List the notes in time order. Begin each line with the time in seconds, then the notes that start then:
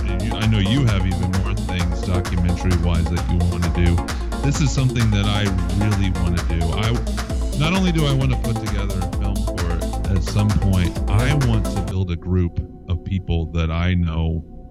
Already playing: A2 A3
0.08 A#3 C#4 F4, closed hi-hat
0.20 A#1 G#3, closed hi-hat, open hi-hat
0.31 A#3 C#4 F4, cross-stick, closed hi-hat
0.43 C4, kick, snare, clap, closed hi-hat
0.54 C#4, closed hi-hat
0.65 A#1 A#3 C#4 F4, cross-stick, closed hi-hat, open hi-hat
0.77 A#1 F4, closed hi-hat
0.88 G#3, kick, clap, closed hi-hat
1.00 C#4, cross-stick, snare, closed hi-hat
1.11 A#2 C4, closed hi-hat, open hi-hat
1.23 C#4, closed hi-hat
1.34 A#3, kick, cross-stick, snare, clap, closed hi-hat
1.46 F4, closed hi-hat
1.57 A#1 G#3, closed hi-hat, open hi-hat
1.69 C#4, cross-stick, closed hi-hat
1.80 A#3 C4 C#4 F4, kick, clap, closed hi-hat
1.92 A#3 C#4 F4, open hi-hat
2.03 A#1 A#3, cross-stick, closed hi-hat, open hi-hat
2.14 A#3 C#4 F4, closed hi-hat
2.26 G#3, kick, snare, clap, closed hi-hat
2.37 C#4, cross-stick, snare, closed hi-hat
2.49 A#1 A#3 C4 C#4 F4, kick, closed hi-hat, open hi-hat
2.60 A#1 C#4, closed hi-hat
2.72 A#3, kick, cross-stick, clap, closed hi-hat
2.83 F4, closed hi-hat
2.95 C2 G#3, closed hi-hat, open hi-hat
3.06 C#4, cross-stick, closed hi-hat
3.17 C4, kick, snare, clap, closed hi-hat
3.29 C#4, closed hi-hat
3.40 A#2 A#3, cross-stick, open hi-hat
3.52 F4, snare, closed hi-hat
3.63 G#3 A#3 C#4 F4, kick, clap, closed hi-hat
3.74 A#3 C#4 F4, cross-stick, closed hi-hat
3.86 A#1 C4, closed hi-hat, open hi-hat
3.98 A#3 C#4 F4, closed hi-hat
4.09 A#3, kick, cross-stick, snare, clap, closed hi-hat
4.21 F4, closed hi-hat
4.32 A#1 G#3 A#3 C#4 F4, open hi-hat
4.43 A#1 C#4, cross-stick, closed hi-hat
4.55 C4, kick, clap, closed hi-hat
4.66 C#4, snare, closed hi-hat
4.78 A#2 A#3, cross-stick, closed hi-hat, open hi-hat
4.89 F4, closed hi-hat
5.01 G#3, kick, snare, clap, closed hi-hat
5.12 C#4, cross-stick, closed hi-hat
5.23 A#1 C4, snare, closed hi-hat, open hi-hat
5.35 C#4, snare, closed hi-hat
5.46 A#3 C#4 F4, kick, cross-stick, snare, clap, closed hi-hat
5.58 A#3 C#4 F4, snare, closed hi-hat, open hi-hat
5.69 A#1 G#3, snare, closed hi-hat, open hi-hat
5.81 A#3 C#4 F4, cross-stick, snare, closed hi-hat
5.92 C4, kick, snare, clap, closed hi-hat
6.04 C#4, snare, closed hi-hat
6.15 A#1 A#3 C#4 F4, kick, cross-stick, closed hi-hat, open hi-hat
6.27 A#1 F4, closed hi-hat
6.38 G#3, kick, clap, closed hi-hat, swell
6.50 C#4, cross-stick, closed hi-hat
6.61 A#1 A#3, closed hi-hat, open hi-hat
6.73 G4, closed hi-hat
6.84 A#3, kick, cross-stick, snare, clap, closed hi-hat
6.95 C4, clap, closed hi-hat
7.07 A#1 G#3, open hi-hat
7.18 A#3, snare, clap, closed hi-hat
7.29 A2 A3 C4 E4, kick, closed hi-hat, crash, impact, shaker
7.41 A3 C4 E4, closed hi-hat, shaker
7.52 A1 G3, closed hi-hat, open hi-hat, shaker
7.64 A3 C4 E4, closed hi-hat, shaker
7.75 A3, kick, snare, clap, closed hi-hat, shaker
7.87 C4, cross-stick, closed hi-hat, shaker
7.97 A1 A3 C4 E4, closed hi-hat, open hi-hat, shaker
8.10 A1 E4, snare, closed hi-hat, shaker
8.21 G3, kick, closed hi-hat, shaker
8.32 C4, cross-stick, snare, closed hi-hat, shaker
8.44 A2 A3, cross-stick, closed hi-hat, open hi-hat, shaker
8.56 A3 C4 E4, closed hi-hat, shaker
8.67 A3, kick, snare, clap, closed hi-hat, shaker
8.79 E4, cross-stick, closed hi-hat, shaker
8.89 A1 G3, closed hi-hat, open hi-hat, shaker
9.01 C4, closed hi-hat, shaker
9.13 A3 C4 E4, kick, closed hi-hat, shaker
9.24 A3 C4 E4, closed hi-hat, shaker
9.36 A1 A3, closed hi-hat, open hi-hat, shaker
9.47 A3 C4 E4, closed hi-hat, shaker
9.59 G3, kick, snare, clap, closed hi-hat, shaker
9.70 C4, cross-stick, snare, closed hi-hat, shaker
9.81 A1 A3 C4 E4, closed hi-hat, open hi-hat, shaker
9.93 A1 C4, closed hi-hat, shaker
10.04 A3, kick, closed hi-hat, shaker
10.16 E4, cross-stick, closed hi-hat, shaker
10.27 A1 G3, cross-stick, clap, closed hi-hat, open hi-hat, shaker
10.39 A3 C4 E4, closed hi-hat, shaker
10.50 A3, kick, snare, clap, closed hi-hat, shaker
10.62 C4, cross-stick, closed hi-hat, shaker
10.73 A1 A3, open hi-hat, shaker
10.85 E4, snare, closed hi-hat, shaker
10.95 G3 A3 C4 E4, kick, closed hi-hat, shaker
11.08 A3 C4 E4, closed hi-hat, shaker
11.19 A1 A3, closed hi-hat, open hi-hat, shaker
11.31 A3 C4 E4, closed hi-hat, shaker
11.41 A3, kick, snare, clap, closed hi-hat, shaker
11.53 E4, cross-stick, closed hi-hat, shaker
11.65 A1 G3 A3 C4 E4, closed hi-hat, open hi-hat, shaker
11.76 A1 C4, snare, closed hi-hat, shaker
11.88 A3, kick, closed hi-hat, shaker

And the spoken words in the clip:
I know you have even more things documentary wise that you want to do. This is something that I really want to do. I not only do I want to put together a film for it at some point, I want to build a group of people that I know